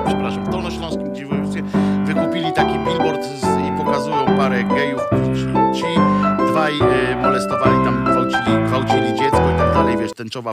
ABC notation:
X:1
M:4/4
L:1/8
Q:"Swing" 1/4=142
K:G
V:1 name="Upright piano"
[Gg]6- [Gg] z | z2 [Ee] [Ff] [Gg] [Bb] [Gg]2 | [Aa]2 [Bb] [Aa] [Gg]2 [Bb] [dd'] | z2 [Aa] [Bb] [cc'] [ee'] [cc']2 |
[dd']2 [ee'] [dd'] [cc']2 [ee'] [gg'] | [K:Am] z2 [Gg] [Aa] [Bb] [dd'] [Bb]2 |]
V:2 name="Upright piano" clef=bass
[G,,,G,,]2 [D,,,D,,]2 [G,B,D]2 [G,,,G,,]2 | [G,,,G,,]2 [B,D]2 [D,,,D,,]2 [B,D]2 | [F,,,F,,]2 [A,D]2 [G,,,G,,]2 [B,D]2 | [C,,C,]2 [G,CE]2 [G,,,G,,]2 [G,CE]2 |
[B,,,B,,]2 [G,D]2 [C,,C,]2 [G,CE]2 | [K:Am] [A,,,A,,]2 [A,CE]2 [E,,,E,,]2 [^G,DE]2 |]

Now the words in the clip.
przepraszam, w Dolnośląskim gdzieś w wykupili taki billboard z, i pokazują parę gejów i ci, ci dwaj yy, molestowali tam, gwałcili, gwałcili dziecko i tak dalej, wiesz, tęczowa